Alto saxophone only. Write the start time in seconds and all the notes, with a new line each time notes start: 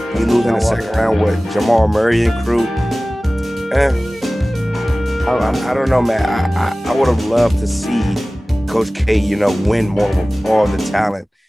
Already playing: A#4
0.29 G4
0.61 F4
2.26 F4
2.58 G4
3.23 A#4
4.22 C5
4.54 A#4
5.53 A#4
5.86 G4